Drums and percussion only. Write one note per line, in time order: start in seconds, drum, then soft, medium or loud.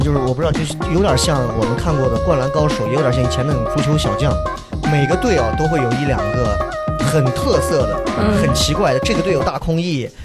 0.01 kick loud
0.01 closed hi-hat loud
0.01 tambourine medium
0.15 tambourine soft
0.27 closed hi-hat medium
0.27 tambourine soft
0.43 kick medium
0.54 snare loud
0.54 closed hi-hat loud
0.54 tambourine medium
0.82 kick medium
0.82 closed hi-hat medium
0.82 tambourine medium
0.97 snare soft
0.97 closed hi-hat medium
1.08 closed hi-hat loud
1.08 tambourine medium
1.23 kick loud
1.23 snare soft
1.35 closed hi-hat medium
1.35 tambourine medium
1.51 tambourine soft
1.62 snare loud
1.62 closed hi-hat loud
1.62 tambourine loud
1.77 kick medium
1.89 open hi-hat medium
2.04 kick medium
2.04 tambourine soft
2.16 kick loud
2.16 closed hi-hat medium
2.16 tambourine medium
2.30 tambourine medium
2.42 closed hi-hat medium
2.42 tambourine medium
2.58 kick medium
2.58 tambourine soft
2.69 snare loud
2.69 closed hi-hat loud
2.69 tambourine medium
2.97 closed hi-hat medium
2.97 tambourine medium
3.12 snare soft
3.12 closed hi-hat medium
3.12 tambourine soft
3.23 closed hi-hat loud
3.23 tambourine medium
3.40 snare soft
3.50 kick loud
3.50 closed hi-hat medium
3.50 tambourine medium
3.65 tambourine soft
3.78 snare loud
3.78 closed hi-hat loud
3.78 tambourine medium
3.92 kick medium
4.04 open hi-hat medium
4.19 tambourine soft
4.31 kick loud
4.31 closed hi-hat loud
4.31 tambourine medium
4.46 closed hi-hat medium
4.46 tambourine medium
4.57 closed hi-hat medium
4.57 tambourine medium
4.73 kick medium
4.73 tambourine soft
4.83 snare loud
4.83 closed hi-hat loud
4.83 tambourine medium
5.11 kick medium
5.11 closed hi-hat medium
5.11 tambourine medium
5.27 snare soft
5.27 closed hi-hat medium
5.27 tambourine soft
5.38 closed hi-hat loud
5.38 tambourine soft
5.53 kick medium
5.53 snare soft
5.65 closed hi-hat medium
5.65 tambourine medium
5.80 tambourine soft
5.91 snare loud
5.91 closed hi-hat medium
5.91 tambourine loud
6.07 kick medium
6.18 open hi-hat medium
6.34 kick loud
6.45 kick loud
6.45 closed hi-hat loud
6.45 tambourine medium
6.60 tambourine soft
6.71 closed hi-hat medium
6.71 tambourine medium
6.88 kick medium
6.99 snare loud
6.99 closed hi-hat loud
6.99 tambourine medium
7.26 closed hi-hat medium
7.26 tambourine medium
7.42 snare soft
7.42 closed hi-hat medium
7.52 closed hi-hat medium
7.52 tambourine medium
7.69 snare soft
7.80 kick loud
7.80 closed hi-hat medium
7.80 tambourine medium
8.07 snare loud
8.07 closed hi-hat loud
8.07 tambourine medium
8.22 kick medium
8.33 open hi-hat medium
8.48 tambourine soft
8.60 kick loud
8.60 closed hi-hat loud
8.60 tambourine medium
8.75 tambourine soft
8.87 closed hi-hat medium
8.87 tambourine medium
9.02 kick loud
9.02 tambourine soft
9.14 snare loud
9.14 closed hi-hat loud
9.14 tambourine medium
9.41 kick loud
9.41 closed hi-hat medium
9.41 tambourine medium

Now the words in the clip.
就是我不知道，就是有点像我们看过的《灌篮高手》，也有点像以前那种足球小将。每个队啊都会有一两个很特色的、很奇怪的。这个队有大空翼，